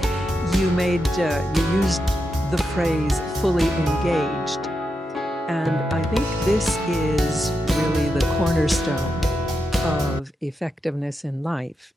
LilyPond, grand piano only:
<<
  \new Staff \with { instrumentName = "Grand piano" } { \time 4/4 \key cis \minor \tempo 4 = 117 <cis' fis' a'>4 <cis' fis' a'>4 <cis' fis' gis''>4 <cis' fis' b'>8 <cis' e' gis'>8~ | <cis' e' gis'>4 <cis' e' b'>4 <cis' e' gis'>4 <cis' e' b'>4 | <cis' e' fis'>4 <cis' e' gis'>4 <cis' e' gis'>4 <cis' e' b'>4 | <cis' e' a'>4 <cis' e' a'>4 <cis' e' a'>4 <cis' e' b'>4 |
<e' fis' b'>4 <e' fis' b'>4 <e' fis' b'>4 <e' fis' b'>4 | }
  \new Staff \with { instrumentName = "Grand piano" } { \clef bass \time 4/4 \key cis \minor r2. r8 cis8~ | cis4 r2 r8 cis8~ | cis4 r2. | a,4. r2 r8 |
e4. r4 fis''8 e''8 e''8 | }
>>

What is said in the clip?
You made uh, you used the phrase fully engaged And I think this is really the cornerstone of effectiveness in life.